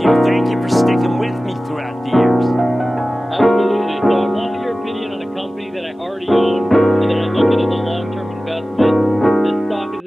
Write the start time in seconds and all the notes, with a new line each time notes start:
0.04 B2 F#3 C#4 D#4 F4 A#4
0.71 B2 F#3 C#4 D#4 F4
0.75 A#4
2.12 B2 F#3 C#4 D#4 F4 A#4 D#5
2.58 F5
2.80 F#5
2.97 G#5
3.39 G#3 C#4 F4 F#4 A#4
4.02 G#3 C#4 F4 F#4
4.06 A#4
6.28 G#3 C#4 F4 F#4
6.32 A#4
6.71 G#2 B3 C#4 D#4 F#4 A#4
7.37 G#2 B3 C#4 D#4 F#4 A#4
8.79 G#2 B3 C#4 D#4 F#4
8.83 A#4
9.21 G#3 C#4 D#4 F#4 A#4